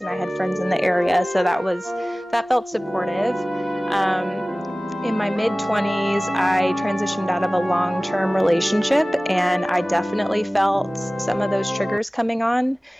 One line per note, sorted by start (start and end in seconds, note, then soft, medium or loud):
0.00 0.11 D#5 medium
0.07 0.81 D2 soft
0.07 0.51 A#4 soft
0.07 0.96 D5 medium
0.51 0.97 A4 soft
0.95 1.12 A#3 soft
0.95 1.11 F4 soft
0.95 1.56 G4 soft
0.95 1.42 C5 medium
1.40 2.29 A#4 soft
1.83 2.01 A#3 soft
1.83 2.73 F4 soft
1.83 2.00 F4 soft
2.72 4.50 D2 soft
2.72 8.90 G3 soft
2.72 3.16 E4 soft
2.72 4.50 F4 soft
2.72 4.45 B4 medium
3.16 4.50 D4 soft
4.48 5.37 E2 soft
4.48 5.36 C4 soft
4.48 5.36 E4 soft
4.48 5.39 C5 medium
5.36 7.96 A1 soft
5.36 6.23 A3 soft
5.36 8.01 C#4 soft
5.36 6.69 E5 medium
6.24 7.10 C#4 soft
6.70 7.12 D5 medium
7.12 7.98 E4 soft
7.12 7.98 C#5 medium
7.99 8.86 D2 soft
7.99 10.43 D4 soft
7.99 8.59 F4 soft
7.99 9.30 A4 medium
8.88 9.49 F2 soft
8.88 10.44 F3 soft
8.88 9.80 F4 soft
9.33 9.80 D5 medium
9.78 10.75 G2 soft
9.78 10.24 E4 soft
9.78 10.43 B4 soft
10.25 10.72 D4 soft
10.73 11.98 C2 soft
10.73 11.55 E3 soft
10.73 11.98 C4 soft
10.73 11.98 E4 soft
10.73 11.98 C5 soft
11.68 11.98 A3 soft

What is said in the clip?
and I had friends in the area, so that was that felt supportive. Um, in my mid 20s, I transitioned out of a long term relationship, and I definitely felt some of those triggers coming on.